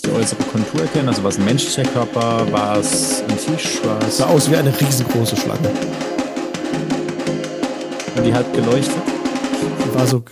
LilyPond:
<<
  \new Staff \with { instrumentName = "String machine" } { \time 4/4 \key f \minor \tempo 4 = 166 <ees' f' aes' c''>4.~ <ees' f' aes' c''>16 <ees' f' aes' c''>2~ <ees' f' aes' c''>16 | <ees' f' aes' c''>4.~ <ees' f' aes' c''>16 <ees' f' aes' c''>2~ <ees' f' aes' c''>16 | <ees' f' aes' c''>4.~ <ees' f' aes' c''>16 <ees' f' aes' c''>2~ <ees' f' aes' c''>16 | <ees' f' aes' c''>4.~ <ees' f' aes' c''>16 <ees' f' aes' c''>2~ <ees' f' aes' c''>16 |
<ees' f' aes' c''>4.~ <ees' f' aes' c''>16 <ees' f' aes' c''>2~ <ees' f' aes' c''>16 | <ees' f' aes' c''>4.~ <ees' f' aes' c''>16 <ees' f' aes' c''>2~ <ees' f' aes' c''>16 | <ees' f' aes' c''>4.~ <ees' f' aes' c''>16 <ees' f' aes' c''>2~ <ees' f' aes' c''>16 | }
  \new Staff \with { instrumentName = "Synth stab" } { \time 4/4 \key f \minor <ees' f' aes' c''>16 r2 r16 <ees' f' aes' c''>4. | <ees' f' aes' c''>16 r2 r16 <ees' f' aes' c''>16 <ees' f' aes' c''>16 r8 <ees' f' aes' c''>16 r16 | <ees' f' aes' c''>16 r2 r16 <ees' f' aes' c''>4. | <ees' f' aes' c''>16 r2. r16 <ees' f' aes' c''>16 r16 |
<ees' f' aes' c''>16 r2 r16 <ees' f' aes' c''>4. | <ees' f' aes' c''>16 r2 r16 <ees' f' aes' c''>16 <ees' f' aes' c''>16 r8 <ees' f' aes' c''>16 r16 | <ees' f' aes' c''>16 r2 r16 <ees' f' aes' c''>4. | }
  \new DrumStaff \with { instrumentName = "Drums" } \drummode { \time 4/4 <bd cymr>16 sn16 <cymr sn>8 <cymr sn>16 cymr16 <cymr sn>8 <bd cymr>16 sn16 <cymr sn>8 <cymr sn>8 <bd cymr>16 sn16 | <bd cymr>8 cymr8 <cymr sn>16 sn16 cymr16 sn16 cymr16 bd16 cymr16 bd16 <cymr sn>16 cymr16 <cymr sn>16 sn16 | <bd cymr>16 sn16 <cymr sn>8 <cymr sn>16 cymr16 <cymr sn>8 <bd cymr>16 sn16 <cymr sn>8 <cymr sn>8 <cymr sn>16 <cymr sn>16 | <cymr sn>16 <cymr sn>16 <cymr sn>8 <bd cymr>16 <cymr sn>8 <bd cymr>16 <cymr sn>8 <bd cymr>16 <cymr sn>16 r16 <bd cymr>16 <cymr sn>16 sn16 |
<bd cymr>16 sn16 <cymr sn>8 <cymr sn>16 cymr16 <cymr sn>8 <bd cymr>16 sn16 <cymr sn>8 <cymr sn>8 <bd cymr>16 sn16 | <bd cymr>8 cymr8 <cymr sn>16 sn16 cymr16 sn16 cymr16 bd16 cymr16 bd16 <cymr sn>16 cymr16 <cymr sn>16 sn16 | <bd cymr>16 sn16 <cymr sn>8 <cymr sn>16 cymr16 <cymr sn>16 <cymr sn>16 <cymr sn>16 <cymr sn>16 <cymr sn>8 <cymr sn>8 <cymr sn>16 <cymr sn>16 | }
>>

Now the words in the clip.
die äußere Kontur erkennen? Also war es ein menschlicher Körper? War es ein Fisch? War es Sah aus wie eine riesengroße Schlange. und die hat geleuchtet? Die war so